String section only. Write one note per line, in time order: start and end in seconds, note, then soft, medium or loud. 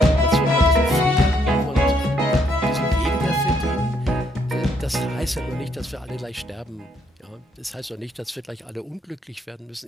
0.16 0.28 E4 medium
0.16 0.28 E5 medium
0.45 0.87 E4 medium
0.45 0.86 E5 loud
0.89 1.44 F#4 medium
0.89 1.44 F#5 loud
1.76 1.99 C#4 medium
1.76 1.99 C#5 loud
2.18 2.30 D#4 medium
2.18 2.30 D#5 medium
2.48 2.60 E4 medium
2.48 2.60 E5 medium
2.77 3.18 E4 medium
2.77 3.17 E5 medium
3.20 3.74 G#4 medium
3.20 3.74 G#5 loud